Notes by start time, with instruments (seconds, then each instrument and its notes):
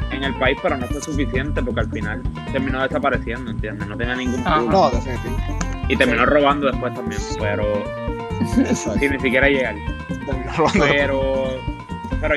Already playing: upright bass A#1
0.01 clean electric guitar D5, kick
0.13 nylon-string guitar D4, clean electric guitar C5
0.23 clean electric guitar A#4, cross-stick, closed hi-hat, low conga, low agogo
0.35 nylon-string guitar C4, clean electric guitar A4
0.46 clean electric guitar A#4, kick
0.57 clean electric guitar D5, cross-stick, low agogo
0.68 upright bass F2, nylon-string guitar A#3, clean electric guitar F5, closed hi-hat
0.81 clean electric guitar D#5, high conga, low conga
0.90 nylon-string guitar D4, clean electric guitar D5, kick
1.02 cross-stick, low agogo
1.11 upright bass G1, nylon-string guitar A#3, closed hi-hat, low conga
1.26 high conga
1.34 upright bass F1, nylon-string guitar C4, kick, cross-stick, low agogo
1.47 upright bass F1
1.56 cross-stick, closed hi-hat, low agogo
1.70 upright bass F1, nylon-string guitar A#3, high conga
1.80 kick
1.93 nylon-string guitar D4
2.01 cross-stick, closed hi-hat, low conga, low agogo
2.14 nylon-string guitar C4
2.25 upright bass D#2, kick
2.35 clean electric guitar F4, cross-stick, low agogo
2.47 upright bass A#1, nylon-string guitar A#3, clean electric guitar D#4, closed hi-hat
2.58 clean electric guitar F4, high conga, low conga
2.69 nylon-string guitar D4, clean electric guitar G4, kick
2.80 cross-stick, low agogo
2.91 upright bass F2, nylon-string guitar C4, closed hi-hat, low conga
3.03 high conga
3.13 upright bass A#1, nylon-string guitar C4, kick, cross-stick, low agogo
3.26 upright bass A#1
3.36 cross-stick, closed hi-hat, low agogo
3.47 upright bass A#1, nylon-string guitar A#3, high conga
3.59 kick
3.71 nylon-string guitar D4
3.80 cross-stick, closed hi-hat, low conga, low agogo
3.94 nylon-string guitar C4
4.03 clean electric guitar F4, kick
4.15 clean electric guitar F#4, cross-stick, low agogo
4.25 upright bass F2, nylon-string guitar A#3, clean electric guitar G4, closed hi-hat
4.38 clean electric guitar A4, high conga, low conga
4.48 nylon-string guitar D4, clean electric guitar A#4, kick
4.60 clean electric guitar D4, cross-stick, low agogo
4.70 upright bass A#2, nylon-string guitar A#3, clean electric guitar F4, closed hi-hat, low conga
4.83 clean electric guitar A#4, high conga
4.92 upright bass F1, nylon-string guitar C4, clean electric guitar A4, kick, cross-stick, low agogo
5.05 upright bass F1, clean electric guitar A#4
5.15 clean electric guitar G4, cross-stick, closed hi-hat, low agogo
5.26 upright bass F1, nylon-string guitar A#3, clean electric guitar D#4, high conga
5.38 clean electric guitar F4, kick
5.49 clean electric guitar A3, nylon-string guitar D4
5.60 clean electric guitar C4, cross-stick, closed hi-hat, low conga, low agogo
5.71 nylon-string guitar C4, clean electric guitar F4
5.83 upright bass D#2, clean electric guitar G4, kick
5.95 clean electric guitar A#4, cross-stick, low agogo
6.03 upright bass A#1, nylon-string guitar A#3, clean electric guitar C5, closed hi-hat
6.18 clean electric guitar D#5, high conga
6.26 nylon-string guitar D4, kick
6.40 cross-stick, low agogo
6.49 upright bass D#3, nylon-string guitar C4, closed hi-hat, low conga
6.63 high conga
6.72 upright bass A#2, nylon-string guitar C4, clean electric guitar F4, kick, cross-stick, low agogo
6.95 trumpet G4, cross-stick, closed hi-hat, low agogo
7.07 nylon-string guitar A#3, high conga, low conga
7.18 clean electric guitar G4, trumpet A4, kick
7.30 upright bass A#2, nylon-string guitar D4, clean electric guitar A4
7.39 upright bass G2, clean electric guitar A#4, trumpet A#4, cross-stick, closed hi-hat, low conga, low agogo
7.53 nylon-string guitar C4, clean electric guitar A#4
7.62 trumpet C5, clean electric guitar D5, kick
7.74 clean electric guitar A#4, cross-stick, high conga, low agogo
7.84 upright bass A#2, nylon-string guitar A#3, trumpet D5, clean electric guitar D5, closed hi-hat
7.97 clean electric guitar A#4
8.08 nylon-string guitar D4, trumpet A#4, kick
8.19 clean electric guitar F5, cross-stick, low agogo
8.30 upright bass G2, trumpet A4, clean electric guitar A#4, closed hi-hat, low conga
8.42 trumpet F4, high conga
8.52 upright bass F2, nylon-string guitar C4, clean electric guitar C5, kick, cross-stick, low agogo
8.65 clean electric guitar A4
8.75 clean electric guitar A4, cross-stick, closed hi-hat, low agogo
8.86 nylon-string guitar A#3, muted clean electric guitar stroke, high conga, low conga
8.96 clean electric guitar A4, kick
9.09 upright bass F2, nylon-string guitar D4
9.18 upright bass D2, clean electric guitar F4, cross-stick, closed hi-hat, low conga, low agogo
9.31 nylon-string guitar C4, clean electric guitar A4
9.42 upright bass D#2, kick
9.53 clean electric guitar A#4, cross-stick, high conga, low agogo
9.64 upright bass D#2, nylon-string guitar A#3, clean electric guitar A4, closed hi-hat
9.76 clean electric guitar A#4
9.87 nylon-string guitar D4, clean electric guitar C5, kick
10.00 cross-stick, low agogo
10.09 upright bass A#1, nylon-string guitar C4, clean electric guitar C5, closed hi-hat, low conga
10.21 clean electric guitar A#4, high conga
10.31 upright bass A#1, nylon-string guitar C4, clean electric guitar F4, kick, cross-stick, low agogo
10.54 clean electric guitar A#4, cross-stick, closed hi-hat, low agogo
10.66 nylon-string guitar A#3, high conga, low conga
10.77 muted clean electric guitar stroke, kick
10.88 upright bass A#1, nylon-string guitar D4, clean electric guitar A4
10.99 upright bass G1, clean electric guitar A#4, cross-stick, closed hi-hat, low conga, low agogo
11.11 nylon-string guitar C4, clean electric guitar A#4
11.21 clean electric guitar D5, kick
11.34 clean electric guitar A#4, cross-stick, high conga, low agogo
11.44 upright bass A#1, nylon-string guitar A#3, clean electric guitar D5, closed hi-hat
11.56 clean electric guitar A#4
11.68 nylon-string guitar D4, kick
11.79 cross-stick, low agogo
11.89 upright bass F2, nylon-string guitar A#3, clean electric guitar A#4, closed hi-hat, low conga
12.04 high conga
12.11 upright bass F1, nylon-string guitar C4, clean electric guitar C5, kick, cross-stick, low agogo
12.23 clean electric guitar A4